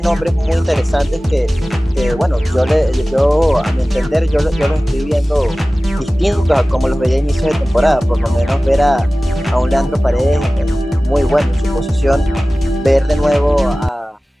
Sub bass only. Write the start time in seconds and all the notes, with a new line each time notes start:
0.03 E1
0.52 E2
1.00 E1
1.49 E1
1.97 E1
2.45 E2
2.94 E1
3.42 E1
3.90 E1
4.39 E1
4.87 E1
5.36 E1
5.84 E1
6.32 E2
6.81 E1
7.29 E1
7.78 E1
8.26 E2
8.74 E1
9.23 E1
9.71 E1
10.19 E2
10.68 E1
11.16 E1
11.65 E1
12.13 E1
12.61 E1
13.10 E1
13.58 E1